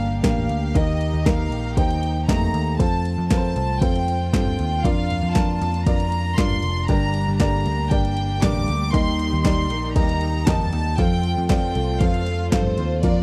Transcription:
Already playing: G1 G2 A#3 D4 G4 A#4 F5
0.23 A1 A#3 D4 G4 A#4 F5, kick, snare, clap, ride
0.36 floor tom
0.49 D2, ride
0.74 D#2 D#3 A#3 D#4 G4 A#4 D#5 A#5, kick, ride
1.01 ride
1.14 D#2
1.26 A#3 D#4 G4 A#4 F5, kick, snare, clap, ride
1.52 A#1, ride
1.77 D#2 A#3 D#4 G4 C5 G5, kick, ride
1.91 ride
2.03 ride
2.28 F2 A3 A#3 D#4 G4 A#5, kick, snare, clap, ride
2.42 floor tom
2.54 D#2, ride
2.78 F2 A3 C4 F4 A4 C5 A5, kick, ride
3.05 ride
3.18 F2
3.30 C4 F4 A4 A#4 A5, kick, snare, clap, ride
3.37 C5
3.56 C2, ride
3.80 F2 C4 F4 A4 C5 G5, kick, ride
3.96 ride
4.08 ride
4.32 G2 C4 F4 A4 C5 G5, kick, snare, clap, ride
4.46 floor tom
4.59 D#2, ride
4.83 F2 A#3 D4 F4 A#4 D5 F5, kick, ride
5.10 floor tom, ride
5.23 F2
5.35 D4 F4 A#4 F5 A5, kick, snare, clap, ride
5.62 F2, ride
5.74 ride
5.87 F2 D4 F4 A#4 D5 A#5, kick, ride
6.00 ride
6.12 ride
6.37 G2 D4 F4 A#4 D5 C6, kick, snare, clap, ride
6.50 floor tom
6.62 F1, ride
6.88 G1 G2 D3 G3 A#3 D4 G4 A#4 D5 A#5, kick, ride
7.14 ride
7.28 G1
7.39 G2 D3 G3 A#3 D4 G4 A#4 D5 A#5, kick, snare, clap, ride
7.65 D2 G3 A#3 D4 A#4, ride
7.90 G1 G3 A#3 D4 G4 A#4 D5 G5, kick, ride
8.05 ride
8.17 ride
8.42 A1 G2 D3 G3 A#3 D4 G4 A#4 D5 D6, kick, snare, clap, ride
8.55 floor tom
8.68 D2 G3 A#3 D4 A#4, ride
8.93 D#2 D#3 G3 A#3 D#4 G4 A#4 D#5 C6, kick, ride
9.19 ride
9.33 D#2
9.43 D#3 G3 A#3 D#4 G4 A#4 D5 C6, kick, snare, clap, ride
9.70 A#1 A#3 D#4 A#4, ride
9.95 D#2 G3 A#3 D#4 G4 A#4 D#5 A#5, kick, ride
10.09 ride
10.21 ride
10.46 F2 D#3 G3 A#3 D#4 G4 A#4 D#5 A5, kick, snare, clap, ride
10.60 floor tom
10.72 D#2 A#3 D#4 A#4, ride
10.97 F2 F3 A3 C4 F4 A4 C5 F5 G5, kick, ride
11.23 ride
11.37 F2
11.49 F3 C4 F4 A4 C5 D5 G5, kick, snare, clap, ride
11.75 C2 C4 F4 A4, ride
12.01 F2 F3 C4 F4 A4 C5 F5, kick, ride
12.14 ride
12.26 ride
12.52 G2 F3 C4 F4 A4 C5 F5, kick, snare, clap, ride
12.65 floor tom
12.78 D#2 C4 F4 A4, ride
13.03 F2 F3 A#3 D4 F4 A#4 D5 F5, kick, ride

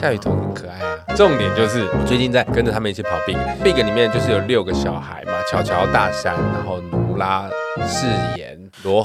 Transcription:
0.25 G1 G2 C#3 G3 A#3 G4
0.80 A#4 D#5
1.08 C#2 C#3 G3 A#3 G4 C#5 F5
1.23 C5 D#5
1.36 G1 G2 C#3 G3 A#3 G4
1.79 A#4 C#5
1.92 C#2 C#3 G3 A#3 G4
2.48 C2 C3 F3 G#3 C4 G#4
3.03 C5 D#5
3.30 C2 C3 F3 G#3 C4 G#4 F5
3.34 C#5
3.47 F5 G#5
3.58 C2 C3 E3 G3 C4 G4 C5 E5
4.14 G1 G2 E3 G3 C4 G4
4.70 C#2 C#3 G#3 C4 F4
5.26 C5 D#5
5.53 G#1 G#2 C#3 G#3 C4 F4 C#5 F5
5.67 C5 D#5
5.81 C#2 C#3 G#3 C4 F4
6.24 G#4 C5
6.37 G#1 G#2 C#3 G#3 C4 F4
6.92 A#1 A#2 C#3 G#3 A#3 F4
7.49 A#4 D#5
7.76 F1 F2 C#3 G#3 A#3 F4 C#5 F5
7.91 D#5 G5
8.04 A#1 A#2 C#3 G#3 A#3 F4

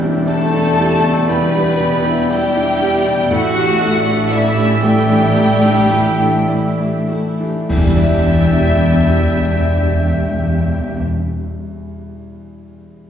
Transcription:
Already playing: E1 E2 B2 E3 G3 B3 D4 E4 B4 D5 G5
0.01 D4 E4 E5
0.26 A3 E4 G4 A4 D5 A5 D6
0.52 D4 E4 B5
0.77 G3 E4 G4 D6
1.03 B2 D4 E4 E5
1.27 E2 G3 B3 E4 G4 B4 B5
1.53 G3 D4 E4
1.79 B2 E4 G4
2.04 D4 E4 E5
2.29 G3 E4 G4 D5 G5 D6
2.56 D4 E4
2.80 G3 E4 G4 D6
3.05 B2 D4 E4 E5
3.30 A1 A2 E4 F#4 D5 E5 F#5
3.55 E3 A3 D4 G4
3.80 A3 E4 D5
4.06 D4 E4 G4 A4
4.31 E3 E4 D5 E5
4.56 D4 E4 G4 D6
4.82 G3 A3 E4 G4 E5 G5
5.08 E3 D4 G4 A4
5.35 A2 E3 E4
5.63 A3 D4 G4
5.91 E3 E4 D5
6.20 D4 E4 G4 A4
6.48 E4 D5 E5
6.78 D4 E4 G4 D6
7.08 A3 E4 E5
7.40 E3 D4 G4 A4
7.69 E1 E2 D4 E4 G4 D5 E5 G5, concert bass drum, crash
7.76 E2 E3
7.83 E2 G3
7.90 E2 E4
7.97 E2 D5
8.04 E2 E5
8.10 E2
8.17 E2
8.25 E2
8.31 E2
8.38 E2
8.45 E2
8.52 E2
8.59 E2
8.65 E2
8.72 E2
8.78 E2
8.85 E2
8.92 E2
8.99 E2
9.06 E2
9.12 E2
9.19 E2
9.25 E2
9.32 E2
9.38 E2
9.45 E2
9.52 E2
9.59 E2
9.66 E2
9.72 E2
9.79 E2
9.85 E2
9.92 E2
9.98 E2
10.05 E2
10.12 E2
10.18 E2
10.25 E2
10.32 E2
10.38 E2
10.44 E2
10.51 E2
10.58 E2
10.65 E2
10.72 E2
10.78 E2
10.85 E2
10.91 E2
10.98 E2

